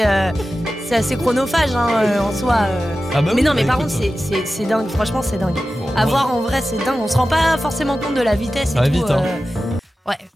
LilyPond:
<<
  \new Staff \with { instrumentName = "String section" } { \time 4/4 \key f \major \tempo 4 = 98 <d'' d'''>1~ | <d'' d'''>2.~ <d'' d'''>32 r32 <d' d''>32 <e' e''>32 <f' f''>32 <g' g''>32 <a' a''>32 <bes' bes''>32 | <c'' c'''>1~ | <c'' c'''>2.~ <c'' c'''>8 r8 | }
  \new Staff \with { instrumentName = "Clean electric guitar" } { \time 4/4 \key f \major r4 <g' a' d''>16 r4. r16 <g' a' d''>16 r8. | r4 <g' a' d''>16 r4. r16 <g' a' d''>16 r8. | r4 <d' a' c''>16 r4. r16 <d' a' c''>16 r8. | r4 <d' a' c''>16 r4. r16 <d' a' c''>16 r8. | }
  \new Staff \with { instrumentName = "Tine electric piano" } { \time 4/4 \key f \major <f d' g' a'>4 r8 <f d' g' a'>8 r8 <f d' g' a'>8 r8 <f d' g' a'>16 r16 | <f d' g' a'>8 r16 <f d' g' a'>8 r8 <f d' g' a'>4 r8. <f d' g' a'>16 r16 | <bes a' c'' d''>4 r8 <bes a' c'' d''>8 r8 <bes a' c'' d''>8 r8 <bes a' c'' e''>16 r16 | <bes a' c'' d''>8 r16 <bes a' c'' d''>8 r8 <bes a' c'' d''>4 r8. <bes a' c'' d''>16 r16 | }
  \new Staff \with { instrumentName = "Fingered electric bass" } { \clef bass \time 4/4 \key f \major f,,8 r16 a,,16 r8 g,,8 r8 f,,8 r8 c,8 | f,,4. g,,8 a,,8 r16 g,,16 r4 | bes,,8 r16 d,16 r8 c,8 r8 bes,,8 r8 f,,8 | bes,,4. c,8 d,8 r16 c,16 r16 bes,,16 bes,8 | }
  \new DrumStaff \with { instrumentName = "Drums" } \drummode { \time 4/4 <hh bd>8 <hh bd>16 hh16 <hh ss>8 hh16 hh16 hh8 <hh bd ss>16 hh16 <hh ss>16 hh16 hh16 hh16 | <hh bd>8 hh16 hh16 <hh ss>16 hh16 <hh bd>16 hh16 <hh bd>8 <hh bd>16 hh16 <hh ss>8 hh16 hh16 | <hh bd>16 hh16 <hh bd>16 hh16 <hh ss>8 hh16 hh16 hh16 hh16 <hh bd>16 hh16 <hh ss>8 hh16 hh16 | <hh bd>8 hh16 hh16 <hh ss>8 <hh bd>16 hh16 <hh bd>16 hh16 <hh bd ss>16 hh16 sn8 toml16 tomfh16 | }
>>